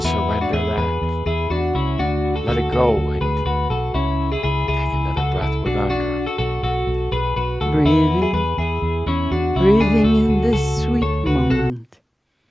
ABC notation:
X:1
M:4/4
L:1/16
Q:1/4=123
K:Dlyd
V:1 name="Clean electric guitar"
[B,E]3 [DF] [EG]2 [GB]4 [EG]2 [DF]2 [CE]2 | [DF]3 [FA] [FA]2 [FA]4 [GB]2 [FB]2 [FA]2 | [CE]3 [EG] [EG]2 [EG]4 [FA]2 [EA]2 [DF]2 | [DF]3 [FA] [FA]2 [FA]4 [GB]2 [FB]2 [FA]2 |
[B,E]3 [EG] [GB]2 [EG]4 [CE]2 [DF]2 [CE]2 | [DG]2 [FA]4 [FA]4 [Ac]2 [FB]2 [FA]2 |]
V:2 name="Fingered electric bass" clef=bass
E,,4 E,,2 E,,2 E,,2 E,,2 E,,2 C,,2 | D,,4 D,,2 D,,2 D,,2 D,,2 D,,2 B,,,2 | C,,4 C,,2 C,,2 C,,2 C,,2 C,,2 B,,,2- | B,,,4 B,,,2 B,,,2 B,,,2 B,,,2 B,,,2 D,,2 |
E,,4 E,,2 E,,2 E,,2 E,,2 E,,2 C,,2 | D,,2 D,,2 D,,2 C,,2 D,,2 D,,2 D,,2 B,,,2 |]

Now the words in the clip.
surrender that. Let it go and take another breath with Aandrah. Breathing, breathing in this sweet moment.